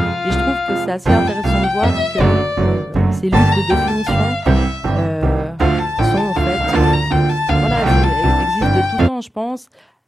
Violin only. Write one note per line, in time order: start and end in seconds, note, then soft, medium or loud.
0.00 0.83 F4 medium
1.08 1.29 G5 medium
1.27 1.45 A5 medium
1.46 1.66 F5 medium
1.64 1.85 G5 medium
1.83 2.22 E5 loud
2.21 2.77 D5 medium
3.33 3.53 A5 loud
3.52 3.71 A#5 loud
3.70 3.89 G5 loud
3.87 4.09 A5 medium
4.07 4.44 F5 medium
4.45 4.98 E5 medium
5.60 5.80 F5 medium
5.79 6.00 A5 medium
5.98 6.19 G5 medium
6.17 6.38 A5 medium
6.37 6.77 F5 medium
6.75 6.95 A5 loud
6.93 7.13 A#5 medium
7.11 7.31 G5 medium
7.29 7.51 A5 medium
7.49 7.86 F5 medium
7.86 8.05 G5 loud
8.04 8.63 A5 loud
8.62 9.00 G5 loud
8.99 9.10 F5 medium